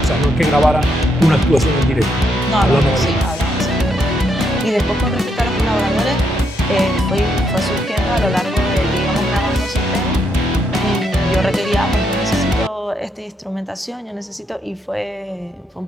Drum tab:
CC |x-x-x-x-|x-x-x---|x-------|--------|
RD |--------|--------|-xxxxxxx|xxxxxxxx|
SD |--o---o-|--o-----|--o---o-|--o---o-|
FT |--------|-------o|--------|--------|
BD |oo-ooo-o|oo-o-oo-|oo-ooo--|oo-oo--o|

CC |x-------|--------|x-------|--------|
RD |-xxxxxxx|xxxxxxxx|-xxxxxxx|xxxxxxxx|
SD |--o---o-|--o---o-|--o---o-|--o---o-|
FT |--------|--------|--------|--------|
BD |oo-ooo--|oo-oo--o|oo-ooo--|oo-oo--o|